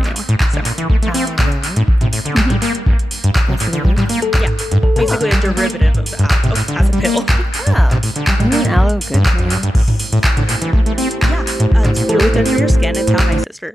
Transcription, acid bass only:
0.29 A2
0.53 D3
0.65 A#2
0.78 E3
0.90 A3
1.02 A3
1.14 C4
1.39 A2
1.76 A2
2.01 C3
2.13 A2
2.25 D3
2.37 G3
2.50 G3
2.62 A#3
2.86 G2
3.24 G2
3.48 C3
3.60 A2
3.73 D3
3.85 G3
3.98 G3
4.09 A#3
4.34 G2
4.71 G2
4.96 C3
5.08 A2
5.21 D3
5.32 G3
5.45 G3
5.57 A#3
5.82 G2
6.19 G2
6.44 C3
6.55 A2
6.68 D3
6.80 G3
6.93 G3
7.04 A#3
7.29 G2
7.66 G2
7.91 C3
8.03 A2
8.16 D3
8.27 G3
8.40 G3
8.52 A#3
8.77 G2
9.14 G2
9.39 F2
9.50 G2
9.63 G2
9.75 A2
10.12 A2
10.37 D3
10.49 A#2
10.62 E3
10.73 A3
10.86 A3
10.98 C4
11.22 A2
11.60 A2
11.84 D3
11.96 A#2
12.09 E3
12.21 A3
12.34 A3
12.46 C4
12.70 A2
13.07 A2
13.32 D3

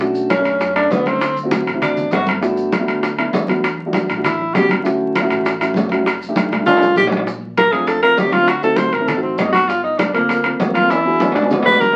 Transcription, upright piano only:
0.00 A3 C#4 D4 F#4
0.38 A3 C#4 D4 A4
0.75 A3 C#4 D4 A4
1.05 A3 C#4 D4 E4
1.43 A3 C4 E4 F#4
1.74 A3 C4 E4 F#4
2.12 A3 C4 E4 A4
2.41 A3 B3 D4 F#4
2.79 A3 B3 D4 F#4
3.18 A3 B3 D4 E4
3.48 A3 B3 D4 F#4
3.85 G3 A3 D4 F#4
4.16 G3 A3 D4 F#4
4.54 G3 B3 C#4 F#4
4.83 A3 C#4 E4 F#4
5.22 A3 C#4 E4 F#4
5.60 A3 C#4 E4 F#4
5.91 A3 C#4 E4 F#4
6.28 A3 D4 D#4 G4
6.59 A3 D4 D#4 G4
6.97 A3 D4 D#4 G4
7.72 A3 C4 D4 F4
8.03 A3 C4 D4 F4
8.26 A3 C4 D4 G4
8.42 A3 C4 D4 F4
8.62 A3 C4 D#4 F#4
9.00 A3 C4 D#4 A4
9.15 A3 C4 D#4 F#4
10.14 A#3 C4 F4 A4
10.44 A#3 C4 F4 A4
10.68 A#3 C4 F4 A#4
10.82 A#3 C4 F4 A4
11.05 B3 D4 F#4 G#4
11.44 B3 D4 F#4 B4
11.58 B3 D4 F#4 B4

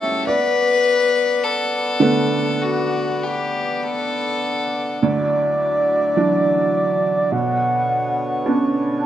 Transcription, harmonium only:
Already playing: A3 G4 C#5
0.28 B3 D5 F#5
5.05 F#3 E4 D5
7.33 D3 B3 C#5

